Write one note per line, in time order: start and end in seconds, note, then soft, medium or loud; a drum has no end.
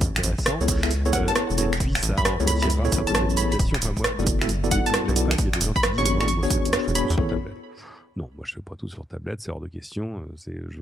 0.01 0.20 A1 loud
0.01 kick loud
0.01 closed hi-hat medium
0.01 cabasa soft
0.16 finger snap medium
0.16 closed hi-hat medium
0.16 cabasa soft
0.23 0.35 A1 loud
0.23 closed hi-hat loud
0.23 cabasa medium
0.38 kick medium
0.38 cabasa soft
0.46 cross-stick loud
0.46 closed hi-hat medium
0.46 cabasa soft
0.61 1.22 C#2 medium
0.61 0.80 B3 medium
0.61 0.80 E4 medium
0.61 0.80 G#4 medium
0.61 0.80 A4 medium
0.61 0.80 C#5 medium
0.61 cabasa soft
0.68 kick loud
0.68 closed hi-hat loud
0.68 cabasa medium
0.83 0.91 B3 medium
0.83 0.91 E4 medium
0.83 0.91 G#4 medium
0.83 0.91 A4 medium
0.83 0.91 E5 medium
0.83 finger snap medium
0.83 closed hi-hat soft
0.83 cabasa soft
0.91 closed hi-hat medium
0.91 cabasa soft
1.06 1.56 B3 medium
1.06 1.56 E4 medium
1.06 1.56 G#4 medium
1.06 1.56 A4 medium
1.06 1.56 C#5 loud
1.06 cabasa soft
1.13 1.25 F#5 medium
1.13 kick loud
1.13 closed hi-hat loud
1.13 cabasa medium
1.28 1.44 A5 medium
1.28 closed hi-hat medium
1.28 cabasa soft
1.36 cross-stick loud
1.36 closed hi-hat medium
1.36 cabasa soft
1.50 2.00 E1 medium
1.50 cabasa soft
1.58 1.72 B3 medium
1.58 1.72 E4 medium
1.58 1.72 G#4 medium
1.58 1.72 A4 medium
1.58 1.72 C#5 medium
1.58 closed hi-hat loud
1.58 cabasa medium
1.73 finger snap medium
1.73 closed hi-hat soft
1.73 cabasa soft
1.80 kick loud
1.80 closed hi-hat medium
1.80 cabasa soft
1.95 finger snap medium
1.95 closed hi-hat medium
1.95 cabasa soft
2.03 2.14 A1 loud
2.03 closed hi-hat loud
2.03 cabasa medium
2.18 2.33 B5 medium
2.18 kick loud
2.18 cabasa soft
2.25 cross-stick loud
2.25 closed hi-hat medium
2.25 cabasa soft
2.40 2.89 C#2 medium
2.40 2.59 B3 medium
2.40 2.59 E4 medium
2.40 2.59 G#4 medium
2.40 2.59 A4 medium
2.40 2.59 C#5 medium
2.40 cabasa soft
2.47 2.57 B5 medium
2.47 closed hi-hat loud
2.47 cabasa medium
2.62 2.70 B3 medium
2.62 2.70 E4 medium
2.62 2.70 G#4 medium
2.62 2.70 A4 medium
2.62 2.70 E5 medium
2.62 2.67 B5 medium
2.62 finger snap medium
2.62 closed hi-hat soft
2.62 cabasa soft
2.70 closed hi-hat medium
2.70 cabasa soft
2.85 3.35 B3 medium
2.85 3.35 E4 medium
2.85 3.35 G#4 medium
2.85 3.35 A4 medium
2.85 3.35 C#5 loud
2.85 cabasa soft
2.92 3.03 A1 medium
2.92 kick loud
2.92 closed hi-hat loud
2.92 cabasa medium
3.07 3.56 A1 medium
3.07 3.12 A5 medium
3.07 closed hi-hat medium
3.07 cabasa soft
3.15 3.24 A5 medium
3.15 cross-stick loud
3.15 closed hi-hat medium
3.15 cabasa soft
3.30 cabasa soft
3.37 3.52 B3 medium
3.37 3.52 E4 medium
3.37 3.52 G#4 medium
3.37 3.52 A4 medium
3.37 3.52 C#5 medium
3.37 3.47 B5 medium
3.37 closed hi-hat loud
3.37 cabasa medium
3.52 3.57 B5 medium
3.52 closed hi-hat soft
3.52 cabasa soft
3.59 3.78 D1 loud
3.59 kick loud
3.59 closed hi-hat medium
3.59 cabasa soft
3.74 finger snap medium
3.74 closed hi-hat medium
3.74 cabasa soft
3.82 3.93 D1 loud
3.82 closed hi-hat loud
3.82 cabasa medium
3.97 kick medium
3.97 cabasa soft
4.04 cross-stick loud
4.04 closed hi-hat medium
4.04 cabasa soft
4.19 4.80 F#1 medium
4.19 4.38 B3 medium
4.19 4.38 E4 medium
4.19 4.38 F#4 medium
4.19 4.38 A4 medium
4.19 4.38 D5 medium
4.19 cabasa soft
4.27 kick loud
4.27 closed hi-hat loud
4.27 cabasa medium
4.42 4.49 B3 medium
4.42 4.49 E4 medium
4.42 4.49 F#4 medium
4.42 4.49 A4 medium
4.42 4.49 E5 medium
4.42 finger snap medium
4.42 closed hi-hat soft
4.42 cabasa soft
4.49 closed hi-hat medium
4.49 cabasa soft
4.64 5.14 B3 medium
4.64 5.14 E4 medium
4.64 5.14 F#4 medium
4.64 5.14 A4 medium
4.64 5.14 D5 loud
4.64 cabasa soft
4.71 4.83 F#5 medium
4.71 kick loud
4.71 closed hi-hat loud
4.71 cabasa medium
4.86 5.02 A5 medium
4.86 closed hi-hat medium
4.86 cabasa soft
4.94 cross-stick loud
4.94 closed hi-hat medium
4.94 cabasa soft
5.09 5.35 B1 medium
5.09 cabasa soft
5.16 5.31 B3 medium
5.16 5.31 E4 medium
5.16 5.31 F#4 medium
5.16 5.31 A4 medium
5.16 5.31 D5 medium
5.16 closed hi-hat loud
5.16 cabasa medium
5.31 finger snap medium
5.31 closed hi-hat soft
5.31 cabasa soft
5.38 kick loud
5.38 closed hi-hat medium
5.38 cabasa soft
5.53 finger snap medium
5.53 closed hi-hat medium
5.53 cabasa soft
5.61 5.72 E1 loud
5.61 closed hi-hat loud
5.61 cabasa medium
5.76 5.91 B5 medium
5.76 kick loud
5.76 cabasa soft
5.83 cross-stick loud
5.83 closed hi-hat medium
5.83 cabasa soft
5.98 6.47 G#1 medium
5.98 6.17 B3 medium
5.98 6.17 D4 medium
5.98 6.17 F#4 medium
5.98 6.17 G#4 medium
5.98 6.17 C#5 medium
5.98 6.04 C#6 medium
5.98 cabasa soft
6.05 6.17 C#6 medium
6.05 closed hi-hat loud
6.05 cabasa medium
6.20 6.28 B3 medium
6.20 6.28 D4 medium
6.20 6.28 F#4 medium
6.20 6.28 G#4 medium
6.20 6.28 D5 medium
6.20 6.25 C#6 medium
6.20 finger snap medium
6.20 closed hi-hat soft
6.20 cabasa soft
6.28 6.38 C#6 medium
6.28 closed hi-hat medium
6.28 cabasa soft
6.43 6.93 B3 medium
6.43 6.93 D4 medium
6.43 6.93 F#4 medium
6.43 6.93 G#4 medium
6.43 6.93 C#5 loud
6.43 cabasa soft
6.50 kick loud
6.50 closed hi-hat loud
6.50 cabasa medium
6.65 closed hi-hat medium
6.65 cabasa soft
6.73 cross-stick loud
6.73 closed hi-hat medium
6.73 cabasa soft
6.88 7.03 E1 medium
6.88 cabasa soft
6.95 7.10 B3 medium
6.95 7.10 D4 medium
6.95 7.10 F#4 medium
6.95 7.10 G#4 medium
6.95 7.10 C#5 medium
6.95 7.18 B5 medium
6.95 closed hi-hat loud
6.95 cabasa medium
7.10 7.16 E2 loud
7.10 closed hi-hat soft
7.10 cabasa soft
7.18 7.38 A1 medium
7.18 7.36 B3 medium
7.18 7.36 E4 medium
7.18 7.36 G#4 medium
7.18 7.36 A4 medium
7.18 7.36 C#5 medium
7.18 kick loud